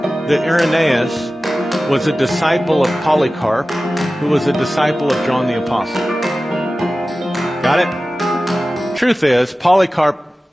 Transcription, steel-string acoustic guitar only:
\new Staff \with { instrumentName = "Steel-string acoustic guitar" } { \time 4/4 \key ees \major \tempo 4 = 107 <ees g bes ees' f'>8 <g bes ees' f'>16 <bes ees' f'>16 <ees g bes ees' f'>8 <g bes ees' f'>16 <bes ees' f'>8. <g bes ees' f'>16 <bes ees' f'>16 <ees g bes ees' f'>8 <g bes ees' f'>8 | <aes, ees f aes c' f'>8 <f aes c' f'>16 <f aes c' f'>16 <aes, ees f aes c' f'>8 <f aes c' f'>16 <f aes c' f'>8. <f aes c' f'>16 <f aes c' f'>16 <aes, ees f aes c' f'>8 <f aes c' f'>16 <f aes c' f'>16 | <ees g bes ees' f'>8 <g bes ees' f'>16 <bes ees' f'>16 <ees g bes ees' f'>8 <g bes ees' f'>16 <bes ees' f'>8. <g bes ees' f'>16 <bes ees' f'>16 <ees g bes ees' f'>8 <g bes ees' f'>16 <bes ees' f'>16 | <f, c f aes c' f'>8 <f aes c' f'>16 <f aes c' f'>16 <f, c f aes c' f'>8 <f aes c' f'>16 <f aes c' f'>8. <f aes c' f'>16 <f aes c' f'>16 <f, c f aes c' f'>8 <g bes ees' f'>8 | }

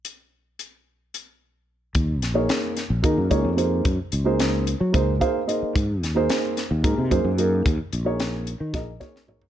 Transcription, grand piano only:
\new Staff \with { instrumentName = "Grand piano" } { \time 7/8 \key ees \dorian \tempo 4 = 111 << { r2. r8 | r2. r8 | r2 r8 f''8 ees''8 | r2. r8 |
r2 r8 des''4 | } \\ { r2. r8 | r8. <bes ees' aes' des''>8. r8 <bes ees' aes' bes'>16 r16 <bes ees' aes' des''>16 r16 <bes ees' aes' c''>8 | r8. <bes ees' aes' c''>8. r8 <bes ees' aes' c''>16 r16 <bes ees' aes' c''>16 r16 <bes ees' aes' c''>8 | r8. <bes ees' aes' c''>8. r8 <bes ees' aes' bes'>16 r16 <bes ees' aes' c''>16 r16 <bes ees' aes' bes'>8 |
r8. <bes ees' aes' des''>8. r8 <bes ees' aes' ees''>16 r16 <bes ees' aes'>16 r16 <bes ees' aes' des''>8 | } >> }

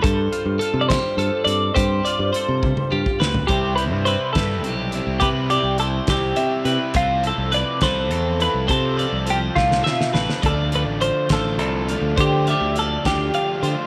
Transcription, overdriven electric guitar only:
\new Staff \with { instrumentName = "Overdriven electric guitar" } { \time 6/8 \key c \major \tempo 4. = 69 r2. | r2. | <c g c' e'>8 <g c' e'>4 <c g c' e'>8 <c g c' e'>8 <g c' e'>8 | <c g c' e'>8 <g c' e'>4 <c g c' e'>8 <c g c' e'>8 <g c' e'>8 |
<c f c' f' a'>8 <c' f' a'>4 <c f c' f' a'>8 <f c' f' a'>8 <c' f' a'>8 | <c f c' f' a'>8 <c' f' a'>4 <c f c' f' a'>8 <f c' f' a'>8 <c' f' a'>8 | <d a d' f'>8 <a d' f'>4 <d a d' f'>8 <d a d' f'>8 <a d' f'>8 | <d a d' f'>8 <a d' f'>4 <d a d' f'>8 <d a d' f'>8 <a d' f'>8 | }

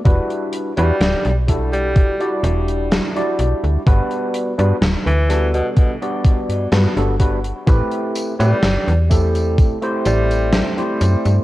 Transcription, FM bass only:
\new Staff \with { instrumentName = "FM bass" } { \clef bass \time 4/4 \key g \major \tempo 4 = 63 e,,16 r8 e,16 d,,16 b,,8. e,,16 r16 e,,8 r8 b,,16 d,16 | g,,16 r8 g,16 d,,16 d,8 r4 g,16 g,16 g,,8 r16 | a,,16 r8 a,16 g,,16 e,8. a,,16 r16 a,,8 r8 fis,16 g,16 | }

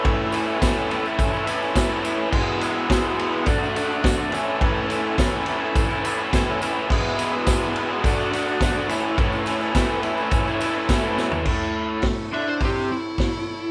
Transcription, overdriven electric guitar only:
\new Staff \with { instrumentName = "Overdriven electric guitar" } { \time 4/4 \key a \major \tempo 4 = 105 <a, e a cis' e'>8 <e a cis' e'>16 <a cis' e'>16 <a, e a cis' e'>8 <e a cis' e'>16 <a cis' e'>8 <a cis' e'>16 <e a cis' e'>16 <a cis' e'>16 <a, e a cis' e'>16 <a cis' e'>16 <e a cis' e'>8 | <e, b, e gis b e'>8 <e gis b e'>16 <e gis b e'>16 <e, b, e gis b e'>8 <e gis b e'>16 <e gis b e'>16 <d a d' fis'>16 <a d' fis'>16 <d a d' fis'>16 <a d' fis'>16 <d a d' fis'>16 <a d' fis'>16 <a, e a cis' e'>8 | <a, e a cis' e'>8 <e a cis' e'>16 <a cis' e'>16 <a, e a cis' e'>8 <e a cis' e'>16 <a cis' e'>8 <a cis' e'>16 <e a cis' e'>16 <a cis' e'>16 <a, e a cis' e'>16 <a cis' e'>16 <e a cis' e'>8 | <e, b, e gis b e'>8 <e gis b e'>16 <e gis b e'>16 <e, b, e gis b e'>8 <e gis b e'>16 <e gis b e'>16 <d a d' fis'>16 <a d' fis'>16 <d a d' fis'>16 <a d' fis'>16 <d a d' fis'>16 <a d' fis'>16 <a, e a cis' e'>8 |
<a, e a cis' e'>8 <e a cis' e'>16 <a cis' e'>16 <a, e a cis' e'>8 <e a cis' e'>16 <a cis' e'>8 <a cis' e'>16 <e a cis' e'>16 <a cis' e'>16 <a, e a cis' e'>16 <a cis' e'>16 <e a cis' e'>8 | <a, a>4 a,8 <d d'>8 <c c'>8 r4. | }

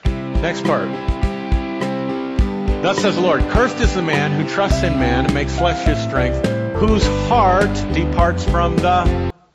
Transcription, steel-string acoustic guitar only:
\new Staff \with { instrumentName = "Steel-string acoustic guitar" } { \time 4/4 \key c \major \tempo 4 = 103 <c g c' e' g'>8 <c' e' g'>8 <c g c' e' g'>8 <c' e' g'>8 <g c' e' g'>4 <c g c' e' g'>8 <c' e' g'>8 | <g, d g b d' g'>8 <g b d' g'>8 <g, d g b d' g'>8 <g b d' g'>8 <g b d' g'>4 <g, d g b d' g'>8 <c' e' g'>8 | <c g c' e' g'>8 <c' e' g'>8 <g c' e' g'>8 <c' e' g'>4 <c' e' g'>8 <g c' e' g'>4 | <g, d g b d' g'>8 <g b d' g'>8 <g b d' g'>8 <g b d' g'>4 <g b d' g'>8 <g b d' g'>8 <f a c' f' g'>8 | }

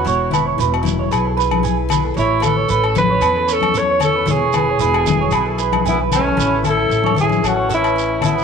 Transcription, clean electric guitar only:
\new Staff \with { instrumentName = "Clean electric guitar" } { \time 4/4 \key a \major \tempo 4 = 114 cis''8 b'16 cis''16 b'16 r8 cis''16 b'16 a'16 b'8 gis'16 r16 b'16 a'16 | cis''8 b'16 cis''16 b'16 a'8 cis''16 b'16 a'16 cis''8 a'16 cis''16 cis''16 b'16 | cis''8 b'16 cis''16 b'16 a'8 cis''16 b'16 a'16 b'8 gis'16 b'16 b'16 a'16 | b'8 a'16 a'8 cis''16 a'16 gis'16 a'16 cis''16 a'16 b'8 r16 a'16 b'16 | }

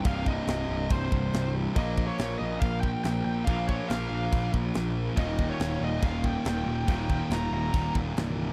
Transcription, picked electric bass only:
\new Staff \with { instrumentName = "Picked electric bass" } { \clef bass \time 4/4 \key bes \dorian \tempo 4 = 140 c,,4 c,,8 c,,8 c,,8 c,,8 c,,4 | bes,,4 bes,,8 bes,,8 bes,,4 bes,,8 bes,,8 | bes,,4 bes,,8 bes,,8 bes,,8 bes,,8 bes,,4 | ees,,4 ees,,8 ees,,8 ees,,4 ees,,8 ees,,8 |
ees,,4 ees,,8 ees,,8 ees,,8 ees,,8 c,,4 | }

